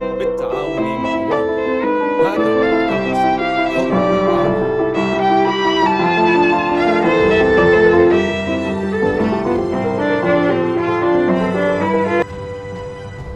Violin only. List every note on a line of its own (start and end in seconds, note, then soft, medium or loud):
0.00 0.23 C5 medium
0.51 0.79 E5 medium
0.78 1.04 C5 medium
1.04 1.12 E5 loud
1.31 1.39 D5 medium
1.57 1.85 C5 medium
1.84 2.37 B4 medium
2.36 2.63 D5 loud
2.62 2.89 F5 medium
2.88 3.13 E5 loud
3.14 3.39 G5 loud
3.39 3.67 F5 loud
3.66 3.91 E5 loud
3.92 4.42 D5 loud
4.94 5.19 E5 loud
5.21 5.46 G5 loud
5.46 5.87 B5 loud
5.85 6.76 A5 loud
6.77 7.03 F5 loud
7.04 7.30 C5 loud
7.30 7.38 E5 loud
7.57 7.62 D5 loud
7.72 7.77 C5 medium
7.83 7.88 B4 medium
7.98 8.03 C5 medium
8.10 8.64 E5 loud
9.19 9.44 A3 medium
9.46 9.54 B3 medium
9.72 10.00 C4 medium
9.98 10.24 D4 medium
10.24 10.51 D4 medium
10.50 10.75 C4 medium
10.76 11.01 F4 medium
11.02 11.10 D4 medium
11.28 11.77 C5 medium
11.80 12.22 B4 medium